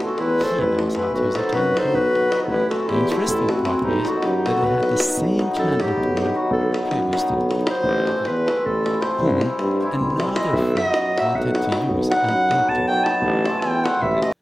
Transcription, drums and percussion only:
0.00 davul high
0.08 davul high
0.18 davul high
0.29 davul high
0.41 davul high
0.50 davul high
0.58 davul low
0.69 davul high
0.79 davul high
0.95 davul high
1.03 davul high
1.11 davul low
1.23 davul high
1.35 davul high
1.44 davul high
1.53 davul high
1.65 davul high
1.77 davul high
1.85 davul high
1.94 davul low
2.05 davul high
2.15 davul high
2.32 davul high
2.40 davul high
2.48 davul low
2.60 davul high
2.71 davul high
2.80 davul high
2.89 davul high
3.01 davul high
3.12 davul high
3.20 davul high
3.28 davul low
3.49 davul high
3.65 davul high
3.74 davul high
3.82 davul low
3.93 davul high
4.05 davul high
4.22 davul high
4.33 davul high
4.46 davul high
4.62 davul low
4.83 davul high
4.92 davul high
5.00 davul high
5.09 davul high
5.17 davul low
5.39 davul high
5.57 davul high
5.68 davul high
5.80 davul high
5.88 davul high
5.97 davul low
6.17 davul high
6.26 davul high
6.51 davul low
6.74 davul high
6.91 davul high
7.02 davul high
7.13 davul high
7.22 davul high
7.30 davul low
7.51 davul high
7.59 davul high
7.67 davul high
7.75 davul high
7.84 davul low
8.07 davul high
8.25 davul high
8.37 davul high
8.48 davul high
8.57 davul high
8.66 davul low
8.86 davul high
8.94 davul high
9.02 davul high
9.11 davul high
9.19 davul low
9.30 davul high
9.41 davul high
9.50 davul high
9.59 davul high
9.71 davul high
9.91 davul high
10.01 davul low
10.10 davul high
10.20 davul high
10.29 davul high
10.36 davul high
10.45 davul high
10.53 davul low
10.77 davul high
10.94 davul high
11.06 davul high
11.18 davul high
11.27 davul high
11.35 davul low
11.55 davul high
11.64 davul high
11.72 davul high
11.80 davul high
11.89 davul low
12.12 davul high
12.29 davul high
12.40 davul high
12.51 davul high
12.59 davul high
12.68 davul low
12.97 davul high
13.06 davul high
13.14 davul high
13.22 davul low
13.45 davul high
13.62 davul high
13.74 davul high
13.86 davul high
13.95 davul high
14.02 davul low
14.22 davul high

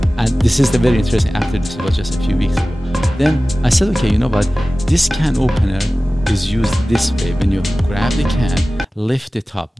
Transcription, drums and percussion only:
0.03 kick
0.26 shaker
0.41 kick
0.64 cross-stick
0.73 shaker
0.87 cross-stick
1.10 shaker
1.19 kick, shaker
1.42 cross-stick
1.65 shaker
1.80 cross-stick
1.88 kick
2.11 shaker
2.57 kick, cross-stick, shaker
2.95 cross-stick, shaker
3.03 kick, cross-stick, shaker
3.26 cross-stick
3.49 shaker
3.72 kick
3.96 cross-stick, shaker
4.10 kick
4.33 cross-stick
4.42 shaker
4.57 cross-stick
4.79 shaker
4.88 kick, shaker
5.11 cross-stick
5.25 shaker
5.34 shaker
5.49 cross-stick
5.57 kick
5.80 open hi-hat, shaker
6.26 kick, cross-stick, open hi-hat, shaker
6.64 cross-stick, shaker
6.73 kick, cross-stick, open hi-hat, shaker
6.95 cross-stick
7.18 open hi-hat, shaker
7.42 kick
7.65 open hi-hat, shaker
7.79 kick
8.02 cross-stick
8.11 open hi-hat, shaker
8.25 cross-stick
8.48 shaker
8.57 kick, open hi-hat, shaker
8.80 cross-stick

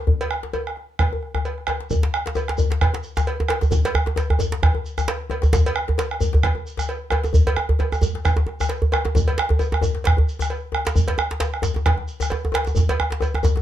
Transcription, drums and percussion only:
0.07 bombo low, djembe bass
0.21 cowbell
0.30 bombo rim, djembe slap
0.43 djembe slap
0.53 cowbell, djembe tone
0.67 bombo rim
0.76 bombo rim, djembe slap
0.99 bombo rim, bombo low, cowbell, djembe slap
1.13 djembe tone
1.23 bombo rim
1.35 bombo rim, djembe slap, djembe bass
1.45 bombo rim, cowbell, djembe slap
1.58 bombo rim
1.67 bombo rim, cowbell, djembe tone
1.80 djembe slap
1.90 bombo rim, bombo low, djembe bass, shekere
2.03 djembe slap
2.14 bombo rim
2.26 djembe slap
2.35 cowbell, djembe slap, djembe tone, shekere
2.48 bombo rim, djembe slap
2.58 djembe bass, shekere
2.70 djembe slap
2.81 bombo rim, bombo low, cowbell
2.94 djembe slap, djembe tone
3.03 djembe slap, shekere
3.16 bombo rim, djembe slap, djembe bass, shekere
3.27 cowbell
3.40 djembe tone
3.48 bombo rim, cowbell, djembe slap, djembe tone
3.61 djembe slap, djembe bass, shekere
3.71 bombo rim, bombo low, djembe tone, djembe bass, shekere
3.85 cowbell, djembe slap
3.95 bombo rim, djembe bass
4.06 djembe slap, djembe tone
4.16 cowbell, djembe slap, djembe tone, shekere
4.30 bombo rim, djembe bass
4.39 djembe tone, djembe bass, shekere
4.52 djembe slap
4.63 bombo rim, bombo low, cowbell, djembe bass
4.75 djembe slap, djembe tone
4.84 djembe slap, shekere
4.98 bombo rim, djembe slap, djembe bass, shekere
5.08 cowbell, djembe slap
5.30 cowbell, djembe tone
5.42 djembe slap, djembe bass, shekere
5.53 bombo rim, bombo low, djembe slap, djembe bass, shekere
5.66 cowbell
5.76 bombo rim
5.88 djembe slap, djembe bass
5.98 cowbell, djembe slap, djembe tone, shekere
6.11 bombo rim
6.21 djembe bass, shekere
6.33 djembe slap, djembe bass
6.43 bombo rim, bombo low, cowbell
6.55 djembe slap, djembe tone
6.65 djembe slap, shekere
6.77 bombo rim, djembe slap, djembe bass, shekere
6.89 cowbell
7.10 bombo rim, cowbell, djembe tone
7.12 djembe tone
7.24 djembe slap, djembe tone, shekere
7.33 bombo low, djembe bass, shekere
7.34 djembe bass
7.47 cowbell, djembe tone
7.56 bombo rim, djembe slap, djembe tone
7.69 djembe slap, djembe bass
7.79 bombo rim, cowbell, djembe tone
7.92 bombo rim, djembe tone, shekere
8.02 djembe slap, djembe bass, shekere
8.15 bombo rim, djembe slap
8.25 bombo rim, bombo low, cowbell, shekere
8.37 djembe slap, djembe tone
8.46 bombo rim, djembe slap, djembe tone
8.60 bombo rim, djembe slap, djembe bass, shekere
8.69 cowbell, djembe slap
8.82 djembe bass
8.92 bombo rim, cowbell, djembe tone
9.05 djembe slap, djembe tone
9.15 bombo rim, bombo low, djembe tone, djembe bass, shekere
9.28 cowbell
9.38 bombo rim, djembe slap
9.49 djembe slap, djembe bass
9.59 cowbell, djembe slap, djembe tone, shekere
9.72 bombo rim, djembe tone
9.82 djembe tone, djembe bass, shekere
9.95 djembe slap
10.04 bombo rim, bombo low, cowbell, djembe slap
10.17 djembe slap, djembe tone, djembe bass
10.27 djembe slap, shekere
10.39 bombo rim, djembe slap, djembe bass, shekere
10.50 cowbell
10.72 bombo rim, djembe tone
10.85 djembe slap, shekere
10.87 djembe slap
10.95 bombo rim, bombo low, djembe bass, shekere
11.08 cowbell, djembe slap
11.18 bombo rim, djembe tone
11.31 djembe slap
11.40 cowbell, djembe slap, djembe tone, shekere
11.54 bombo rim
11.62 djembe slap, djembe bass, shekere
11.74 djembe slap, djembe tone
11.86 bombo rim, bombo low, cowbell, djembe slap
11.98 djembe tone
12.08 djembe slap, shekere
12.20 bombo rim, djembe slap, djembe bass, shekere
12.30 cowbell, djembe tone
12.45 djembe tone
12.52 bombo rim, cowbell, djembe slap, djembe tone
12.65 djembe slap, djembe tone, shekere
12.75 bombo rim, bombo low, djembe tone, djembe bass, shekere
12.89 cowbell, djembe tone
13.00 bombo rim, djembe tone
13.10 djembe slap
13.12 djembe slap
13.21 cowbell, djembe slap, djembe tone, shekere
13.34 bombo rim, djembe tone
13.43 djembe tone, djembe bass, shekere
13.56 djembe slap, djembe tone

